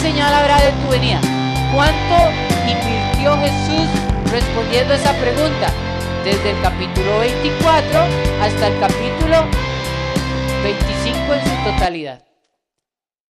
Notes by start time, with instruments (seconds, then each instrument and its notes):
Already playing: picked electric bass C2, distorted electric guitar C3 G3 C4, overdriven electric guitar C3 E3 G3 C4 E4 C5, tonewheel organ E4 G4 C5 G5
0.27 picked electric bass C2, distorted electric guitar C3 G3 C4, closed hi-hat
0.58 picked electric bass C2, kick, closed hi-hat
0.91 picked electric bass C2, closed hi-hat
1.23 picked electric bass C3, lead electric guitar G5, snare, closed hi-hat
1.55 picked electric bass C2, closed hi-hat
1.85 picked electric bass G1, distorted electric guitar G2 D3, overdriven electric guitar G3 B3 D4 B4, tonewheel organ D4 G4 B4 G5, kick, closed hi-hat
1.89 distorted electric guitar G3
2.18 picked electric bass G1, lead electric guitar G5, kick, closed hi-hat
2.50 picked electric bass F2, lead electric guitar F5, snare, closed hi-hat
2.81 picked electric bass G1, distorted electric guitar G2 D3 G3, lead electric guitar G5, closed hi-hat
3.13 picked electric bass G1, kick, closed hi-hat
3.46 picked electric bass G1, closed hi-hat
3.77 picked electric bass G1, high tom
3.94 snare
4.09 picked electric bass F1, kick
4.26 snare
4.40 picked electric bass F1, distorted electric guitar F2 C3, overdriven electric guitar F3 A3 C4 F4, tonewheel organ C4 F4 A4 F5, lead electric guitar C5, kick, closed hi-hat
4.44 distorted electric guitar F3, overdriven electric guitar A4
4.71 picked electric bass F1, lead electric guitar D5, closed hi-hat
5.02 picked electric bass F1, lead electric guitar E5, snare, closed hi-hat
5.17 lead electric guitar D5
5.34 overdriven electric guitar A4, lead electric guitar C5, closed hi-hat
5.38 overdriven electric guitar F3 A3 C4 F4
5.68 picked electric bass F1, kick, closed hi-hat
6.00 closed hi-hat
6.32 picked electric bass F1, overdriven electric guitar F3 A3 C4 F4, snare, closed hi-hat
6.36 overdriven electric guitar A4
6.64 kick, closed hi-hat
6.96 picked electric bass G1, distorted electric guitar G2 D3, overdriven electric guitar G3 B3 D4 B4, tonewheel organ B3 D4 G4 D5, lead electric guitar B4, kick, closed hi-hat
7.00 distorted electric guitar G3
7.28 picked electric bass G1, closed hi-hat
7.60 picked electric bass G1, lead electric guitar E5, snare, closed hi-hat
7.79 lead electric guitar D5
7.92 picked electric bass D2, overdriven electric guitar G3 B3 D4 B4, lead electric guitar B4, closed hi-hat
8.10 snare
8.25 picked electric bass G1, kick, closed hi-hat
8.57 snare, closed hi-hat
8.89 picked electric bass G1, overdriven electric guitar G3 B3 D4 B4, snare, closed hi-hat
9.21 picked electric bass B1, kick, closed hi-hat
9.52 picked electric bass C2, overdriven electric guitar C3 E3 G3 C4 E4 C5, distorted electric guitar C3 G3, tonewheel organ G3 C4 E4 C5, lead electric guitar C5, kick, closed hi-hat
9.57 distorted electric guitar C4
9.84 picked electric bass C2, closed hi-hat
10.16 picked electric bass C2, lead electric guitar C5, snare, closed hi-hat
10.48 overdriven electric guitar C3 E3 G3 C4 E4 C5, closed hi-hat
10.80 picked electric bass C2, lead electric guitar D5, kick, closed hi-hat
11.14 lead electric guitar E5, closed hi-hat
11.45 picked electric bass C2, overdriven electric guitar C3 E3 G3 C4 E4 C5, lead electric guitar G5, snare, closed hi-hat
11.78 kick, closed hi-hat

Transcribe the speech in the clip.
señal habrá de tu venida? ¿Cuánto invirtió Jesús respondiendo a esa pregunta? Desde el capítulo 24 hasta el capítulo 25 en su totalidad.